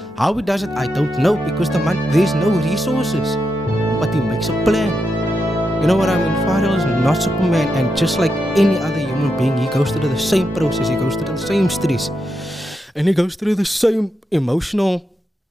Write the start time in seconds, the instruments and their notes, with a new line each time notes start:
Already playing: french horn section A3, trumpet section A4
0.57 tuba D2, trombone section D3 A3, french horn section F#4, trumpet section F#5
1.33 trombone section D3 A3, french horn section D4, trumpet section D5
1.69 french horn section C#4, trumpet section C#5
1.89 french horn section D4, trumpet section D5
2.08 french horn section D4, trumpet section D5
2.12 trombone section D3 A3
2.88 trombone section D3 A3, french horn section A3, trumpet section A4
3.66 tuba A1, timpani A2, trombone section C#3 A3, french horn section A4, trumpet section A5
4.44 trombone section C#3 A3, french horn section E4, trumpet section E5
4.83 french horn section D4, trumpet section D5
5.02 french horn section E4, trumpet section E5
5.21 trombone section C#3 A3, french horn section E4, trumpet section E5
5.99 trombone section C#3 A3, french horn section C#4, trumpet section C#5
6.74 trombone section C3 A3, french horn section F4, trumpet section F5
7.52 french horn section D4, trumpet section D5
7.89 french horn section C4, trumpet section C5
8.10 french horn section D4, trumpet section D5
8.29 french horn section D4, trumpet section D5
9.06 trombone section C3 A3, french horn section C4, trumpet section C5
9.65 french horn section C4, trumpet section C5
9.84 tuba A1, timpani A2, trombone section C#3 A3, french horn section A3, trumpet section A4
10.62 trombone section C#3 A3, french horn section E4, trumpet section E5
11.22 french horn section C#4, trumpet section C#5
11.42 tuba G1, trombone section D3 A3, french horn section B3, trumpet section B4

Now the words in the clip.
How he does it, I don't know because the man there's no resources, mm. but he makes a plan. You know what I mean? Fadiel is not Superman, and just like any other human being, he goes through the same process. He goes through the same stress, and he goes through the same emotional,